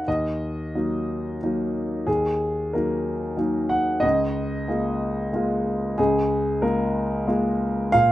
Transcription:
grand piano
0.08 D#2 D#5
0.75 F#3 A#3 D#4
1.43 F#3 A#3 D#4
2.07 D#2 G#4
2.73 F#3 A#3 D#4 A#4
3.37 F#3 A#3 D#4
3.69 F#5
4.00 C#2 D#5
4.68 G#3 A#3 F4
5.33 G#3 A#3 F4
5.98 C#2 G#4
6.62 G#3 A#3 F4 A#4
7.27 G#3 A#3 F4
7.92 A#2 F5

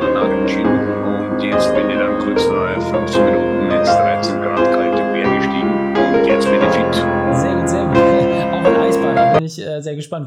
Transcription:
upright piano
0.01 C#4 D#4 C5
0.21 G3 A#4
0.43 C#4 D#4
0.64 G#1 C4 D#4 G#4
0.87 C4 D#4
1.09 G#3
1.31 C4 D#4
1.52 D#2 G#4 C5 D#5
1.75 C4 D#4 C#5
1.95 G#3 C5
2.17 C4 D#4
2.36 F1 A#4
2.75 G#3 F4
2.94 C#5
3.13 C4 F4 G#4 C5
3.53 G#3 F4
3.70 D#5
3.87 G#1 G#4 C5 F5
4.22 G#3 F4
4.57 C4 F4 G#4 C5
4.92 G#3 F4 G#4
5.24 C#2 G4
5.61 G#3 F4
5.95 C#4 F4 G#4
6.14 A#4
6.29 G#3 F4 C#5
6.45 C5
6.61 F1 F2 F4 G#4 C#5
6.94 G#3 F4
7.27 C#4 F4
7.61 G#3 F4
7.92 C#2 F4 C5
8.30 F3 F4
8.65 A#3 F4 A#4 C#5
9.00 F3 F4
9.17 F5
9.33 D#1 D#2 G4 A#4 D#5

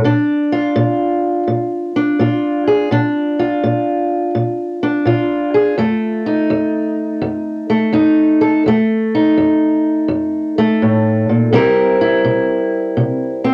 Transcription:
steel-string acoustic guitar
0.04 A#2 D4
0.52 F4
0.76 A#2
1.48 A#2
1.96 D4
2.19 A#2 F4
2.68 G#4
2.91 A#2 D4
3.39 F4
3.64 A#2
4.35 A#2
4.83 D4
5.05 A#2 F4
5.54 G#4
5.78 F2 A3
6.26 D#4
6.50 F2
7.21 F2
7.70 A3
7.93 F2 D#4
8.41 A4
8.66 F2 A3
9.15 D#4
9.37 F2
10.08 F2
10.58 A3
10.82 A2
11.29 A#2
11.53 C3 G3 C4 E4 A#4
12.01 E4
12.25 C3
12.97 C3
13.44 C4

